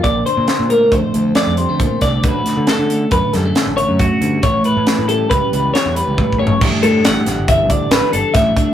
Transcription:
<<
  \new Staff \with { instrumentName = "Clean electric guitar" } { \time 5/4 \key a \mixolydian \tempo 4 = 137 d''8 c''4 bes'8 c''4 d''8 c''4 d''8 | b'4 a'4 b'8 a'4 cis''8 fis'4 | cis''8 b'4 a'8 b'4 cis''8 b'4 cis''8 | r8 a'8 fis''4 e''8 d''8 b'8 a'8 e''4 | }
  \new Staff \with { instrumentName = "Clean electric guitar" } { \clef bass \time 5/4 \key a \mixolydian << { r4 c'8 a4 a8 c'8 g16 a4~ a16 | <d a cis' fis'>4 cis'8 a4 g16 a16 cis'8 a4. | r4 cis'8 g4 g8 cis'8 g4. | <d g d' e'>8 d'8 g4. d'8 d'8 d'4 d'8 | } \\ { bes,8 d4. f,2 bes,8 d8 | d,8 d4. a,2 fis,8 g,8 | a,8 e4. e,2 a,8 e8 | a,4. d8 e,2 a,4 | } >> }
  \new Staff \with { instrumentName = "Fingered electric bass" } { \clef bass \time 5/4 \key a \mixolydian bes,,8 r16 bes,16 r16 bes,8. d,16 r16 d,8 r16 f,8 d,8 r16 c,8 | d,8 r16 d16 r16 d8. fis,16 r16 fis,8 r16 a,,8 fis,8 r16 d,8 | a,,8 r16 a,16 r16 a,8. cis,16 r16 cis,8 r16 e,8 cis,8 r16 a,,8 | a,,16 r16 a,8 a,,16 r16 a,,16 g,,8. d,8 a,,16 r16 g,,16 r16 a,,8 r8 | }
  \new DrumStaff \with { instrumentName = "Drums" } \drummode { \time 5/4 <hh bd>8 hh8 <hh sn>8 hh8 <hh bd>8 hh8 <hh sn>8 hh8 <hh bd>8 <hh bd sn>8 | <hh bd>8 <hh sn>8 <hh sn>8 hh8 <hh bd>8 <hh sn>8 <hh sn>8 hh8 <hh bd>8 hh8 | <hh bd>8 hh8 <hh sn>8 hh8 <hh bd>8 hh8 <hh sn>8 hh8 \tuplet 3/2 { <bd tommh>8 bd8 tomfh8 } | <cymc bd>8 hh8 <hh sn>8 <hh sn>8 <hh bd>8 <hh bd>8 <hh sn>8 hh8 <hh bd sn>8 <hh bd>8 | }
>>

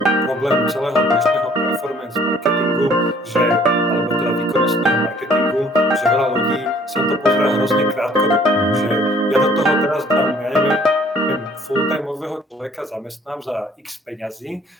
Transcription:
<<
  \new Staff \with { instrumentName = "Steel pan" } { \time 4/4 \key ees \major \tempo 4 = 100 g''8 r16 ees''16 r8 ees''16 f''16 ees''8. r4 r16 | d''8 r16 c''16 r8 c''16 f''16 d''8. r8. c''16 r16 | g''8 r16 ees''16 r8 ees''16 g''16 f''8. r4 r16 | ees''8 r16 c''16 r8 c''16 f''16 ees''8. r8. c''16 r16 |
g''8 r16 ees''16 r8 ees''16 g''16 ees''8. r4 r16 | }
  \new Staff \with { instrumentName = "Tonewheel organ" } { \time 4/4 \key ees \major <g bes ees' bes'>16 r8 <g bes ees' bes'>16 r8 <g bes ees' bes'>16 r8. <g bes ees' bes'>16 r8. <g bes ees' bes'>16 r16 | <f bes d' bes'>8. <f bes d' bes'>16 r8 <f bes d' bes'>16 r16 <f bes d' bes'>8. <f bes d' bes'>8. <f bes d' bes'>8 | <g bes ees' bes'>16 r8 <g bes ees' bes'>16 r8 <g bes ees' bes'>16 r8. <g bes ees' bes'>16 r8. <g bes ees' bes'>16 r16 | <aes c' ees' c''>8. <aes c' ees' c''>16 r8 <aes c' ees' c''>16 r16 <aes c' ees' c''>8. <aes c' ees' c''>8. <aes c' ees' c''>8 |
<g bes ees' bes'>16 r8 <g bes ees' bes'>16 r8 <g bes ees' bes'>16 r8. <g bes ees' bes'>16 r8. <g bes ees' bes'>16 r16 | }
>>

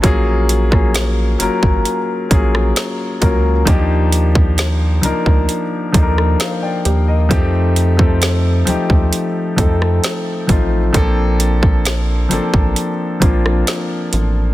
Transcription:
<<
  \new Staff \with { instrumentName = "Synth pluck" } { \time 4/4 \key bes \major \tempo 4 = 66 f''8 r2. bes'8~ | bes'8 r2. g'8~ | g'8 r2. a'8~ | a'8 r2. r8 | }
  \new Staff \with { instrumentName = "Grand piano" } { \time 4/4 \key bes \major << { r1 | r2. <c'' f''>16 <d'' g''>8 <bes' ees''>16~ | <bes' ees''>16 r2. r8. | r1 | } \\ { <ges bes des' f' aes'>8 r16 <ges bes des' f' aes'>8 r16 <ges bes des' f' bes'>8. r16 <ges bes des' f' aes'>8. r16 <ges bes des' f' bes'>16 r16 | <f bes d' ees' g'>4 r8 <f bes d' ees' bes'>8. r16 <f bes d' ees' a' bes'>4 r8 | <f a c' ees' g'>8 r16 <f a c' ees' a'>8 r16 <f a c' ees' g'>8. r16 <f a c' ees' a'>8. r16 <f a c' ees' f'>16 r16 | <f bes c' d' a'>4 r8 <f bes c' d' a'>8. r16 <f bes c' d' f'>4 r8 | } >> }
  \new Staff \with { instrumentName = "Analog synth bass" } { \clef bass \time 4/4 \key bes \major bes,,4. aes,,16 aes,,16 r8 bes,,8 r8 des,8 | ees,4. d,16 d,16 r8 ees,8 r8 ees,8 | f,4. ees,16 ees,16 r8 f,8 r8 a,,8 | bes,,4. a,,16 a,,16 r8 bes,,8 r8 a,,8 | }
  \new DrumStaff \with { instrumentName = "Drums" } \drummode { \time 4/4 <hh bd>8 hh16 <bd ss>16 <hh sn>8 hh16 bd16 hh8 <hh bd>16 ss16 <hh sn>8 <hh bd>8 | <hh bd>8 hh16 bd16 <hh sn>8 hh16 bd16 hh8 <hh bd>16 ss16 <hh sn>8 hh8 | <hh bd>8 hh16 bd16 <hh sn>8 hh16 bd16 hh8 <hh bd>16 ss16 <hh sn>8 <hh bd>8 | <hh bd>8 hh16 bd16 <hh sn>8 hh16 bd16 hh8 <hh bd>16 ss16 <hh sn>8 hh8 | }
>>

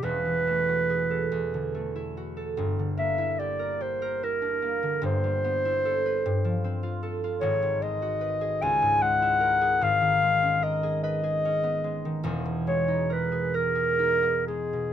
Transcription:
<<
  \new Staff \with { instrumentName = "Clarinet" } { \time 6/8 \key g \lydian \tempo 4. = 49 b'2~ b'8 r8 | r8 e''8 d''8 c''8 bes'4 | c''2~ c''8 r8 | \key gis \minor cis''8 dis''4 gis''8 fis''4 |
eis''4 dis''8 dis''4. | r8 cis''8 b'8 ais'4 gis'8 | }
  \new Staff \with { instrumentName = "Harp" } { \time 6/8 \key g \lydian <e,, e, cis' e'>16 e16 a16 fis'16 gis'16 a'16 e,16 d16 a16 e'16 fis'16 a'16 | <g,, g,>16 d16 bes16 e'16 g'16 bes'16 g'16 bes'16 e'16 d'16 bes16 d16 | <g,, g,>16 g16 b16 e'16 a'16 b'16 g,16 f16 c'16 f'16 a'16 f'16 | \key gis \minor <gis,, gis,>16 dis16 gis16 fis'16 b'16 gis'16 cis,16 gis,16 gis16 e'16 ais'16 gis'16 |
<gis,, gis,>16 dis16 gis16 cis'16 ais'16 gis'16 b'16 gis'16 cis'16 b16 gis16 dis16 | <e,, e,>16 b,16 gis16 dis'16 ais'16 gis'16 ais'16 gis'16 dis'16 b16 gis16 b,16 | }
>>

